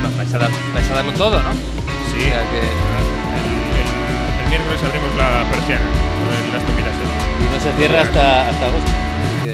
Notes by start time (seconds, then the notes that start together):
0.03 snare, open hi-hat
0.40 C#3 C#4, snare, open hi-hat
0.77 G2 G3, kick, snare, open hi-hat
1.15 G2, snare, open hi-hat
1.32 C3 C4, kick
1.51 snare, open hi-hat
1.88 C#3 C#4, snare
2.07 snare
2.22 D2 A2 D3, kick, snare, open hi-hat
2.26 A3 F#4
2.40 A3 F#4 B4
2.45 D3 C5
2.59 A2 D3 A3, snare, open hi-hat
2.64 F#4
2.78 A3 F#4, kick
2.83 D3
2.96 D2 A2 D3 A3, kick, snare, open hi-hat
3.00 F#4
3.18 A4
3.33 A2 D3 A3 F4, snare, open hi-hat
3.37 F#4
3.53 A3 D4 F#4
3.58 D3
3.72 D2 A2 D3 A3, kick, snare, open hi-hat
3.76 F#4
3.90 A3 F#4
3.94 D3
4.08 A2 D3 A3, snare, open hi-hat
4.13 F#4
4.26 A3 F#4, kick
4.31 D3
4.43 D2 A2 D3 A3 A4, kick, snare, open hi-hat
4.48 F#4
4.61 B4
4.66 C5
4.82 A2 D3 A3, snare, open hi-hat
4.87 F#4
5.01 D3 A3 F#4
5.18 D2 A2 D3, kick, snare, crash
5.23 A3 F#4
5.37 A3 F#4
5.42 D3 A4
5.56 A2 D3 A3, snare, open hi-hat
5.61 D4 F#4
5.75 A3 C#4 F#4, kick
5.80 D3 D4
5.93 D2 A2 D3 A3, kick, snare, open hi-hat
5.97 F#4
6.29 A2 D3 A3, snare, open hi-hat
6.33 F#4
6.46 A3 F#4
6.51 D3
6.65 D2 A2 D3 A3, kick, snare, open hi-hat
6.69 F#4
6.82 A3 F#4
6.87 D3
7.02 A2 D3 A3, snare, open hi-hat
7.07 F#4 D5
7.21 A3 F#4 C5, kick
7.26 D3
7.38 D2 A2 D3 A3, kick, snare, open hi-hat
7.42 F4 F#4
7.57 C#5
7.62 D5
7.75 A2 D3 A3 C5, snare, open hi-hat
7.80 F#4
7.93 A3 F4 F#4
7.98 D3
8.12 D2 A2 D3 F#3 A3 D4, kick, snare, crash
8.17 F#4
8.30 A3 F#4
8.34 D3
8.49 A2 D3 A3, snare, open hi-hat
8.53 F#4
8.68 A3 F#4, kick
8.72 D3
8.86 D2 A2 D3 A3, kick, snare, open hi-hat
8.91 F#4
9.23 A2 D3 A3, snare, open hi-hat
9.27 F#4
9.42 F#4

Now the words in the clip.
vais a, dar, vais a darlo todo, ¿no? Sí. O sea que... Ah, el, el, el, miércoles abrimos la persiana con el Aston Villa Sheffield. Y no se cierra hasta, hasta agosto. Así que...